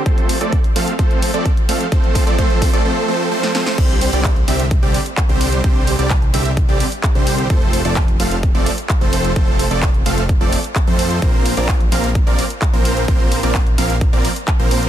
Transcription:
<<
  \new Staff \with { instrumentName = "Supersaw synth" } { \time 4/4 \key f \major \tempo 4 = 129 <f a a'>8. <f a c' a' d''>8 r16 <f a c' a' f''>8 <f a c' a' c''>8. <f a c' a' d''>8 r16 <f a c' a' f''>8 | <f a c' a' c''>8. <f a c' a' d''>16 <f a c' a' c''>8. <f a c' a' d''>16 <f a c' a' c''>8 <f a c' a' c''>8 <f a c' a' c''>8 <f a c' a' c''>8 | <d g c' g' c''>8. <d g c' g' d''>8 r16 <d g c' g' e''>8 r16 <d g c' g' d''>8 r8 <d g c' g' c''>8. | <d g c' g' c''>8. <d g c' g' d''>8 r16 <d g c' g' e''>8 r16 <d g c' g' d''>8 r8 <d g c' g' c''>8. |
<f a c' a' c''>8. <f a c' a' d''>8 r16 <f a c' a' f''>8 r16 <f a c' a' d''>8 r8 <f a c' a' c''>8. | <a c' a' c''>8. <f a c' a' d''>8 r16 <f a c' a' f''>8 r16 <f a c' a' d''>8 r8 <f a c' a' c''>8. | <f bes c' bes' c''>8. <f bes c' bes' d''>8 r16 <f bes c' bes' f''>8 r16 <f bes c' bes' d''>8 r8 <f bes c' bes' c''>8. | <f bes c'>8. <f bes c' bes' d''>8 r16 <f bes c' bes' f''>8 r16 <f bes c' bes' d''>8 r8 <f bes c' bes' c''>8. | }
  \new Staff \with { instrumentName = "Analog synth bass" } { \clef bass \time 4/4 \key f \major r1 | r1 | c,8. c,8. c,8. c,16 r8. c,8. | c,8. c,8. c,8. c,16 r8. c,8. |
f,,8. f,,8. f,,8. f,,16 r8. f,,8. | f,,8. f,,8. f,,8. f,,16 r8. f,8. | bes,,8. bes,,8. bes,,8. bes,,16 r8. bes,,8. | bes,,8. bes,,8. bes,,8. bes,,16 r8. bes,,8. | }
  \new DrumStaff \with { instrumentName = "Drums" } \drummode { \time 4/4 <hh bd>16 hh16 hho16 hh16 <hh bd>16 hh16 hho16 hh16 <hh bd>16 hh16 hho16 hh16 <hh bd>16 hh16 hho16 hh16 | <hh bd>16 hh16 <hho bd>16 hh16 <hh bd>16 hh16 <hho bd>16 hh16 r4 r16 sn16 sn16 sn16 | <cymc hh bd>16 hh16 hho16 hh16 <hc hh bd>16 hh16 hho16 hh16 <hh bd>16 hh16 hho16 hh16 <hc hh bd>16 hh16 hho16 hh16 | <hh bd>16 hh16 hho16 hh16 <hc hh bd>16 hh16 hho16 hh16 <hh bd>16 hh16 hho16 hh16 <hc hh bd>16 hh16 hho16 hh16 |
<hh bd>16 hh16 hho16 hh16 <hc hh bd>16 hh16 hho16 hh16 <hh bd>16 hh16 hho16 hh16 <hc hh bd>16 hh16 hho16 hh16 | <hh bd>16 hh16 hho16 hh16 <hc hh bd>16 hh16 hho16 hh16 <hh bd>16 hh16 hho16 hh16 <hc hh bd>16 hh16 hho16 hh16 | <hh bd>16 hh16 hho16 hh16 <hc hh bd>16 hh16 hho16 hh16 <hh bd>16 hh16 hho16 hh16 <hc hh bd>16 hh16 hho16 hh16 | <hh bd>16 hh16 hho16 hh16 <hc hh bd>16 hh16 hho16 hh16 <hh bd>16 hh16 hho16 hh16 <hc hh bd>16 hh16 hho16 hh16 | }
>>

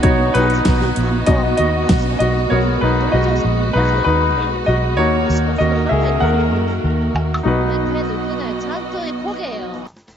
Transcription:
<<
  \new Staff \with { instrumentName = "Grand piano" } { \time 4/4 \key b \major \tempo 4 = 97 << { cis''8 <dis' b'>4. dis''8 <fis' dis''>4 <fis' dis''>8 | cis''8 <dis' b'>8 <fis' dis''>4 <dis' b'>8 <dis' b'>4 <fis' dis''>8 | <fis' cis''>4 <fis' dis''>8 <gis' e''>8 <ais' fis''>4. r8 | <dis' fis' b'>1 | } \\ { <b dis' fis'>8 r4. <b dis' fis'>8 r4. | <b fis' ais'>1 | <ais dis'>4. r2 r8 | b,,1 | } >> }
  \new Staff \with { instrumentName = "String section" } { \time 4/4 \key b \major << { fis'1~ | fis'1 | <dis ais'>1 | <b, b fis' dis''>1 | } \\ { <b dis'>1 | gis1 | ais1 | r1 | } >> }
  \new Staff \with { instrumentName = "Fingered electric bass" } { \clef bass \time 4/4 \key b \major b,,8 b,,8 b,,8 ais,,8 b,,8 dis,8 b,,8 b,,8 | b,,8 b,,8 b,,8 ais,,8 b,,8 dis,8 b,,8 b,,8 | dis,8 dis,8 dis,8 cis,8 dis,8 fis,8 dis,8 dis,8 | b,,1 | }
  \new DrumStaff \with { instrumentName = "Drums" } \drummode { \time 4/4 <hh bd>8 hh16 hh16 <hh bd sn>16 sn16 hh8 <hh bd>8 hh8 <hh bd sn>8 hh8 | r4 r4 r4 r4 | r4 r4 r4 r4 | r4 r4 r4 r4 | }
>>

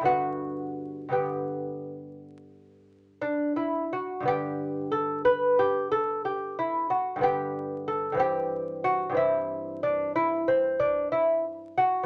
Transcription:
<<
  \new Staff \with { instrumentName = "Lute" } { \time 12/8 \key g \major \tempo 4. = 61 fis'4. g'2. d'8 e'8 fis'8 | g'4 a'8 b'8 g'8 a'8 g'8 e'8 fis'8 g'4 a'8 | g'4 fis'8 e'4 d'8 e'8 c'8 d'8 e'8 r8 fis'8 | }
  \new Staff \with { instrumentName = "Lute" } { \clef bass \time 12/8 \key g \major <g, d b>4. <g, d b>1~ <g, d b>8 | <g, d b>1~ <g, d b>8 <g, d b>4. | <g, e c'>4. <g, e c'>1~ <g, e c'>8 | }
>>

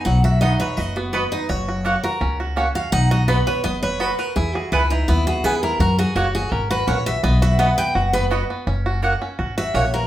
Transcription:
<<
  \new Staff \with { instrumentName = "Steel-string acoustic guitar" } { \time 4/4 \key b \major \tempo 4 = 167 fis''8 e''8 dis''8 cis''8 dis''8 fis'8 b'8 dis''8 | cis''4. ais'4 r4 eis''8 | fis''8 dis''8 b'8 cis''8 dis''8 cis''8 b'8 ais'8 | gis'8 fis'8 e'8 dis'8 e'8 fis'8 gis'8 ais'8 |
ais'8 gis'8 fis'8 gis'8 ais'8 b'8 cis''8 e''8 | dis''8 e''8 fis''8 g''8 fis''8 b'8 r4 | r2 r8 e''8 cis''8 ais'8 | }
  \new Staff \with { instrumentName = "Mandolin" } { \time 4/4 \key b \major r4 <b fis' dis'' b''>16 r4. r16 <b fis' dis'' b''>16 r8. | r4 <ais fis' cis'' fis''>16 r4. r16 <ais fis' cis'' fis''>16 r8. | r4 <b fis' dis'' b''>16 r4. r16 <b fis' dis'' b''>16 r8. | r4 <b e' b' gis''>16 r4. r16 <b e' b' gis''>16 r8. |
r4 <ais fis' cis'' fis''>16 r4. r16 <ais fis' cis'' fis''>16 r8. | r4 <b fis' dis'' b''>16 r4. r16 <b fis' dis'' b''>16 r8. | r4 <ais fis' cis'' fis''>16 r4. r16 <ais fis' cis'' fis''>16 r8. | }
  \new Staff \with { instrumentName = "Five-string banjo" } { \time 4/4 \key b \major <fis b dis'>8 fis'8 dis'8 b'8 fis'8 b8 b'8 dis'8 | fis'8 fis'8 fis'8 fis'8 cis'8 fis'8 cis'8 fis'8 | dis'8 fis'8 b8 b'8 b8 b'8 fis'8 b'8 | e'8 gis'8 b'8 e'8 b8 gis'8 b8 e'8 |
fis'8 fis'8 fis'8 fis'8 cis'8 fis'8 cis'8 fis'8 | b8 fis'8 b8 b'8 fis'8 b8 fis'8 b8 | cis'8 fis'8 fis'8 cis'8 fis'8 fis'8 cis'8 fis'8 | }
  \new Staff \with { instrumentName = "Upright bass" } { \clef bass \time 4/4 \key b \major b,,2 fis,,2 | fis,,2 cis,2 | b,,2 fis,,2 | e,4 cis,4 dis,4 e,4 |
fis,4 fis,,4 gis,,4 ais,,4 | b,,2 fis,,2 | fis,,2 gis,,4 ais,,4 | }
>>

